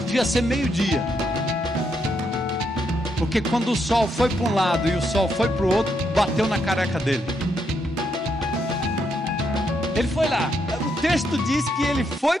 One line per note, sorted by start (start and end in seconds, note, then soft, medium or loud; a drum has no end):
0.00 0.19 C#3 medium
0.00 0.88 G#3 medium
0.00 0.88 A3 medium
0.00 0.88 B3 medium
0.00 0.89 E4 medium
0.00 0.61 C#5 loud
0.07 muted upright bass stroke soft
0.07 snare soft
0.07 ride bell medium
0.07 shekere soft
0.22 0.33 C#2 loud
0.22 0.33 E3 medium
0.22 snare soft
0.22 ride bell medium
0.34 0.58 C#2 loud
0.34 muted clean electric guitar stroke loud
0.34 ride bell medium
0.34 shekere loud
0.51 snare medium
0.51 high conga medium
0.63 0.76 E2 loud
0.63 0.88 E3 medium
0.63 kick medium
0.63 ride bell medium
0.63 low conga medium
0.63 shekere soft
0.79 0.93 F#3 medium
0.79 snare medium
0.79 ride bell medium
0.79 high conga medium
0.89 1.04 C#2 medium
0.89 1.05 C#3 loud
0.89 1.72 B3 medium
0.89 1.72 D#4 medium
0.89 1.18 E5 medium
0.89 0.92 G5 medium
0.89 kick loud
0.89 ride bell medium
0.89 shekere loud
0.93 1.73 E4 medium
0.93 1.20 G#5 loud
1.07 1.30 G#1 medium
1.07 1.32 B2 medium
1.07 kick medium
1.07 snare soft
1.19 1.46 E5 medium
1.19 1.48 G#5 medium
1.19 snare medium
1.19 ride bell medium
1.19 high conga loud
1.19 shekere soft
1.34 1.46 C#3 medium
1.34 muted upright bass stroke soft
1.34 snare medium
1.34 ride bell medium
1.34 high conga medium
1.34 low conga medium
1.47 1.61 F#2 medium
1.47 1.72 E3 loud
1.47 1.75 E5 loud
1.47 1.76 G#5 loud
1.47 ride bell medium
1.47 shekere loud
1.64 1.86 C#2 medium
1.64 kick medium
1.64 snare medium
1.75 2.01 D#3 medium
1.75 2.03 D#5 medium
1.75 2.04 F#5 medium
1.75 snare soft
1.75 open hi-hat medium
1.75 high conga loud
1.75 low conga loud
1.75 shekere soft
1.92 2.02 C#2 medium
1.92 snare medium
1.92 ride bell soft
2.04 2.27 F#2 loud
2.04 2.29 C#3 medium
2.04 2.85 G#3 medium
2.04 2.85 A3 medium
2.04 2.85 B3 medium
2.04 2.85 E4 medium
2.04 2.31 A4 medium
2.04 2.32 F#5 loud
2.04 kick medium
2.04 snare soft
2.04 ride bell medium
2.04 high conga medium
2.04 shekere medium
2.19 high conga loud
2.32 2.59 E2 medium
2.32 2.57 B2 medium
2.32 2.59 A4 loud
2.32 2.60 F#5 loud
2.32 snare soft
2.32 ride bell soft
2.32 shekere soft
2.49 snare soft
2.49 ride bell medium
2.60 2.87 D#2 loud
2.60 3.15 A5 loud
2.60 ride bell medium
2.60 shekere loud
2.76 2.87 C#3 medium
2.76 kick medium
2.76 snare medium
2.76 high conga medium
2.88 3.15 C#2 loud
2.88 3.13 E3 medium
2.88 kick medium
2.88 ride bell medium
2.88 low conga medium
2.88 shekere soft
3.05 snare medium
3.05 ride bell medium
3.17 3.30 C#2 loud
3.17 3.42 D#3 loud
3.17 3.98 B3 medium
3.17 3.98 D#4 medium
3.17 3.98 E4 medium
3.17 kick loud
3.17 ride bell medium
3.17 shekere loud
3.33 3.56 C#2 medium
3.33 kick medium
3.45 3.70 E3 medium
3.45 snare medium
3.45 ride bell medium
3.45 high conga loud
3.45 shekere soft
3.61 snare medium
3.61 ride bell medium
3.74 3.87 C#2 medium
3.74 3.98 D#3 medium
3.74 ride bell soft
3.74 shekere loud
3.89 4.00 C#2 medium
3.89 kick medium
3.89 snare medium
4.02 open hi-hat medium
4.02 high conga medium
4.02 low conga medium
4.02 shekere soft
4.17 4.28 E2 medium
4.17 4.42 E3 medium
4.17 snare medium
4.17 ride bell medium
4.30 4.53 F#2 loud
4.30 5.11 G#3 medium
4.30 5.11 A3 medium
4.30 5.11 B3 medium
4.30 5.11 E4 medium
4.30 kick medium
4.30 snare soft
4.30 ride bell medium
4.30 shekere loud
4.46 4.71 C#3 medium
4.46 high conga loud
4.58 4.73 C#5 loud
4.58 muted upright bass stroke soft
4.58 snare soft
4.58 ride bell medium
4.58 shekere soft
4.70 4.84 C#2 loud
4.70 4.85 E3 medium
4.70 4.73 D#5 medium
4.70 snare soft
4.70 ride bell medium
4.75 5.29 E5 loud
4.86 5.09 C#2 loud
4.86 5.11 G#3 medium
4.86 snare soft
4.86 ride bell medium
4.86 shekere loud
5.02 snare medium
5.02 high conga medium
5.14 5.27 E2 loud
5.14 5.39 E3 medium
5.14 kick medium
5.14 snare soft
5.14 ride bell medium
5.14 low conga loud
5.14 shekere soft
5.30 5.45 F#3 medium
5.30 5.43 C#5 loud
5.30 snare medium
5.30 ride bell medium
5.30 high conga medium
5.42 5.56 C#2 loud
5.42 5.56 C#3 loud
5.42 6.24 B3 medium
5.42 6.24 D#4 medium
5.42 6.24 E4 medium
5.42 5.71 C#5 loud
5.42 kick medium
5.42 ride bell medium
5.42 shekere loud
5.58 5.81 G#1 medium
5.58 5.83 B2 medium
5.58 kick medium
5.68 5.72 C5 medium
5.68 snare medium
5.68 ride bell medium
5.68 high conga loud
5.68 shekere soft
5.72 7.37 C#5 medium
5.86 5.98 C#3 medium
5.86 muted upright bass stroke soft
5.86 snare medium
5.86 ride bell medium
5.86 high conga medium
5.99 6.12 F#2 loud
5.99 6.24 E3 medium
5.99 ride bell medium
5.99 shekere loud
6.15 6.38 C#2 medium
6.15 kick medium
6.15 snare medium
6.27 6.52 D#3 medium
6.27 open hi-hat medium
6.27 high conga loud
6.27 low conga loud
6.27 shekere soft
6.43 6.53 C#2 medium
6.43 snare medium
6.43 ride bell medium
6.55 6.91 F#2 loud
6.55 6.80 C#3 medium
6.55 6.95 G#3 medium
6.55 6.95 A3 medium
6.55 6.95 B3 medium
6.55 6.95 E4 medium
6.55 kick medium
6.55 ride bell medium
6.55 high conga medium
6.55 shekere medium
6.72 high conga loud
6.83 7.09 B2 medium
6.83 snare soft
6.83 ride bell medium
6.83 shekere soft
6.99 7.22 B2 loud
6.99 snare soft
6.99 ride bell medium
7.12 snare soft
7.12 ride bell medium
7.12 shekere loud
7.27 7.39 C#3 medium
7.27 kick medium
7.27 snare medium
7.27 high conga medium
7.40 7.65 E3 medium
7.40 7.54 F#3 loud
7.40 kick medium
7.40 snare soft
7.40 ride bell medium
7.40 low conga medium
7.40 shekere soft
7.57 snare medium
7.57 ride bell medium
7.57 high conga medium
7.68 7.82 C#2 loud
7.68 7.93 D#3 loud
7.68 8.79 B3 medium
7.68 8.79 D#4 medium
7.68 8.79 E4 medium
7.68 kick loud
7.68 ride bell medium
7.68 shekere medium
7.85 8.08 C#2 medium
7.85 kick medium
7.97 8.13 G#5 loud
7.97 snare medium
7.97 ride bell medium
7.97 high conga loud
7.97 shekere soft
8.13 8.26 E5 medium
8.13 snare medium
8.13 ride bell medium
8.25 8.38 C#2 medium
8.25 8.50 D#3 medium
8.25 8.41 G#5 medium
8.25 ride bell soft
8.25 shekere loud
8.39 8.51 C#2 loud
8.39 8.42 G5 medium
8.39 kick medium
8.39 snare medium
8.43 8.54 G#5 loud
8.53 8.70 E5 medium
8.53 open hi-hat medium
8.53 high conga loud
8.53 low conga loud
8.53 shekere soft
8.68 8.79 C#2 medium
8.68 8.94 E3 medium
8.68 8.83 G#5 loud
8.68 snare medium
8.68 ride bell soft
8.80 9.05 F#2 loud
8.80 9.93 G#3 medium
8.80 9.93 A3 medium
8.80 9.93 B3 medium
8.80 8.84 G5 medium
8.80 kick medium
8.80 ride bell medium
8.80 high conga medium
8.80 shekere loud
8.84 9.93 E4 medium
8.84 8.99 G#5 loud
8.97 9.22 C#3 medium
8.97 9.11 E5 medium
8.97 high conga loud
9.11 9.27 G#5 loud
9.11 muted upright bass stroke soft
9.11 snare soft
9.11 ride bell medium
9.11 shekere soft
9.24 9.37 C#2 loud
9.24 9.37 E3 medium
9.24 9.27 G5 medium
9.24 ride bell medium
9.29 9.39 G#5 loud
9.38 9.62 C#2 loud
9.38 9.64 G#3 loud
9.38 9.55 E5 medium
9.38 snare soft
9.38 ride bell medium
9.38 shekere loud
9.54 9.68 G#5 loud
9.54 snare medium
9.54 high conga loud
9.67 9.80 E2 loud
9.67 9.92 E3 medium
9.67 9.96 C#5 loud
9.67 kick medium
9.67 ride bell medium
9.67 low conga medium
9.67 shekere soft
9.83 9.97 F#3 medium
9.83 snare medium
9.83 ride bell medium
9.83 high conga medium
9.95 10.09 C#2 loud
9.95 10.09 B2 loud
9.95 10.77 B3 medium
9.95 10.78 D#4 medium
9.95 10.78 E4 medium
9.95 kick loud
9.95 ride bell medium
9.95 shekere loud
10.10 10.34 G#1 medium
10.10 10.36 B2 medium
10.10 kick medium
10.24 10.80 G#5 loud
10.24 snare medium
10.24 ride bell medium
10.24 high conga loud
10.24 shekere soft
10.38 10.50 C#3 medium
10.38 snare medium
10.38 ride bell medium
10.38 high conga medium
10.38 low conga medium
10.52 10.65 F#2 loud
10.52 10.77 E3 medium
10.52 ride bell medium
10.52 shekere loud
10.68 10.92 C#2 medium
10.68 kick medium
10.68 snare medium
10.80 11.06 D#3 medium
10.80 11.37 B5 medium
10.80 open hi-hat medium
10.80 high conga loud
10.80 low conga loud
10.80 shekere soft
10.97 11.07 C#2 medium
10.97 snare medium
10.97 ride bell medium
11.09 11.45 F#2 loud
11.09 11.34 C#3 medium
11.09 11.48 G#3 medium
11.09 11.49 A3 medium
11.09 11.49 B3 medium
11.09 11.49 E4 medium
11.09 kick medium
11.09 ride bell medium
11.09 shekere loud
11.25 snare soft
11.25 high conga loud
11.38 11.63 B2 medium
11.38 11.66 C#6 loud
11.38 snare soft
11.38 ride bell medium
11.38 shekere soft
11.53 11.76 B2 medium
11.53 ride bell medium
11.66 11.93 A5 medium
11.66 11.95 C#6 medium
11.66 snare soft
11.66 ride bell medium
11.66 shekere loud
11.82 11.94 C#3 medium
11.82 kick medium
11.82 snare medium
11.82 high conga medium
11.95 12.08 D#2 loud
11.95 12.18 E3 medium
11.95 kick medium
11.95 ride bell medium
11.95 low conga medium
11.95 shekere soft
12.11 snare medium
12.11 ride bell medium
12.11 high conga medium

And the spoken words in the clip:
que devia ser meio-dia. Porque quando o sol foi para um lado e o sol foi para o outro, bateu na careca dele. Ele foi lá. O texto diz que ele foi